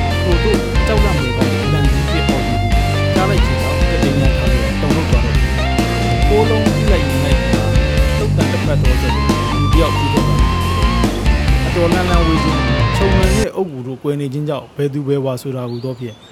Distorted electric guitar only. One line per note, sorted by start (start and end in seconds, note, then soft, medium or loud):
0.00 0.31 F2 medium
0.00 0.31 C3 medium
0.00 0.31 F3 medium
0.31 0.53 A#2 medium
0.31 0.53 F3 medium
0.31 0.53 A#3 medium
0.53 0.71 G2 medium
0.53 0.71 D3 medium
0.75 1.18 D3 medium
0.75 1.18 A3 medium
0.75 1.18 D4 loud
1.19 1.36 G2 medium
1.19 1.36 D3 medium
1.41 1.62 G3 medium
1.41 1.63 D4 medium
1.41 1.63 G4 loud
1.63 1.80 G2 medium
1.63 1.80 D3 medium
1.84 2.28 C#3 medium
1.84 2.28 G#3 medium
1.84 2.28 C#4 loud
2.28 2.48 G2 medium
2.28 2.48 D3 loud
2.28 2.49 G3 medium
2.49 2.67 G2 medium
2.49 2.67 D3 medium
2.70 3.14 G2 loud
2.70 3.14 D3 medium
2.70 3.15 G3 medium
3.15 3.33 G2 medium
3.15 3.33 D3 medium
3.36 3.80 F2 medium
3.36 3.80 C3 loud
3.36 3.79 F3 loud
3.81 4.02 A#2 medium
3.81 4.02 F3 medium
3.81 4.02 A#3 loud
4.03 4.21 G2 medium
4.03 4.21 D3 medium
4.24 4.45 D3 medium
4.24 4.45 A3 medium
4.24 4.46 D4 medium
4.45 4.67 C3 medium
4.45 4.67 G3 loud
4.45 4.68 C4 loud
4.67 4.89 G2 loud
4.67 4.90 D3 medium
4.67 4.90 G3 loud
4.90 5.12 F2 medium
4.90 5.11 C3 medium
4.90 5.12 F3 loud
5.12 5.34 D3 medium
5.12 5.34 A3 loud
5.12 5.34 D4 loud
5.34 5.77 C3 medium
5.34 5.78 G3 medium
5.34 5.78 C4 loud
5.78 6.21 A#2 medium
5.78 6.22 F3 medium
5.78 6.22 A#3 loud
6.21 6.63 G2 loud
6.21 6.64 D3 loud
6.21 6.65 G3 medium
6.64 6.83 G2 medium
6.64 6.83 D3 medium
6.87 7.31 F2 medium
6.87 7.30 C3 medium
6.87 7.30 F3 medium
7.30 7.52 A#2 medium
7.30 7.53 F3 loud
7.30 7.53 A#3 loud
7.53 7.71 G2 medium
7.53 7.71 D3 medium
7.74 8.18 D3 medium
7.74 8.18 A3 loud
7.74 8.19 D4 medium
8.19 8.37 G2 medium
8.19 8.37 D3 medium
8.40 8.62 G3 medium
8.40 8.62 D4 medium
8.40 8.62 G4 medium
8.63 8.81 G2 medium
8.63 8.81 D3 medium
8.84 9.28 C#3 medium
8.84 9.28 G#3 medium
8.84 9.28 C#4 loud
9.29 9.50 G2 medium
9.29 9.50 D3 medium
9.29 9.51 G3 loud
9.51 9.68 G2 medium
9.51 9.69 D3 medium
9.72 10.15 G2 medium
9.72 10.16 D3 loud
9.72 10.16 G3 loud
10.16 10.34 G2 medium
10.16 10.34 D3 medium
10.38 10.81 F2 medium
10.38 10.81 C3 medium
10.38 10.81 F3 loud
10.82 11.03 A#2 medium
10.82 11.04 F3 medium
10.82 11.04 A#3 medium
11.04 11.22 G2 medium
11.04 11.22 D3 medium
11.25 11.47 D3 medium
11.25 11.47 A3 loud
11.25 11.47 D4 loud
11.47 11.69 C3 loud
11.47 11.69 G3 loud
11.47 11.69 C4 loud
11.70 11.90 G2 loud
11.70 11.91 D3 loud
11.70 11.91 G3 loud
11.91 12.12 F2 medium
11.91 12.13 C3 loud
11.91 12.13 F3 loud
12.13 12.34 D3 loud
12.13 12.35 A3 medium
12.13 12.35 D4 loud
12.35 12.78 C3 medium
12.35 12.79 G3 loud
12.35 12.79 C4 loud
12.78 13.22 A#2 medium
12.78 13.22 F3 medium
12.78 13.22 A#3 medium
13.22 13.44 C3 loud
13.22 13.44 G3 loud
13.22 13.44 C4 loud